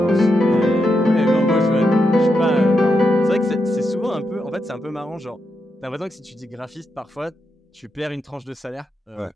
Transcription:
Already playing: F3 A3 C4 D4 F4 A4 C5
0.08 G3 G4
0.19 A3 A4
0.40 B3 B4
0.62 C4 C5
0.83 A3 A4
1.05 A3 A4
1.27 C4 C5
1.48 E3 E4
1.81 G3 G4
1.91 A3 A4
2.13 B3 B4
2.35 B3 B4
2.56 G3 G4
2.78 G3 G4
2.99 B3 B4

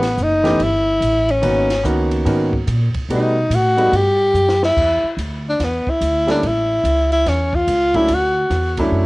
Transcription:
Already playing: A1 B3
0.03 snare, ride
0.18 F#1, hi-hat pedal
0.23 D#4
0.43 E3 A3 B3 C#4 G4, snare, ride
0.60 G1 E4, ride
1.01 A1, hi-hat pedal, ride
1.29 C#4, ride
1.42 G#1 D#3 A#3 B3 C#4 F#4, ride
1.70 snare, ride
1.83 C#2 D#3 A#3 B3 C#4 F#4, hi-hat pedal
2.11 ride
2.25 G#2 D#3 A#3 B3 C#4 F#4, ride
2.53 kick
2.67 A#2, hi-hat pedal, ride
2.94 muted upright bass stroke, kick, ride
3.08 B2 G3 A3 B3 D#4 F#4, ride
3.14 D#4
3.50 A2, hi-hat pedal, ride
3.55 F#4
3.77 G3 A3 B3 D#4 F#4, ride
3.92 G2 G4, ride
4.34 F#2, hi-hat pedal
4.49 snare
4.63 E4, snare
4.77 E2, kick, crash
5.03 muted upright bass stroke
5.17 D2, hi-hat pedal, ride
5.49 D4
5.60 E2, snare, ride
5.64 B3
5.86 E4, muted upright bass stroke, kick
6.01 D2, hi-hat pedal, ride
6.27 G3 A#3 C#4 E4 A4, snare, ride
6.31 D4
6.43 A1, ride
6.47 E4
6.84 C#2, hi-hat pedal, ride
7.12 E4, ride
7.26 E2 C#4, snare, ride
7.53 F4, kick
7.67 C#2, hi-hat pedal, ride
7.94 F#3 A3 C#4 D4 E4, kick, ride
8.08 D2, ride
8.14 F#4
8.50 E2, snare, hi-hat pedal, ride
8.77 F#3 A3 C#4 D4 E4, kick, ride
8.91 F#2

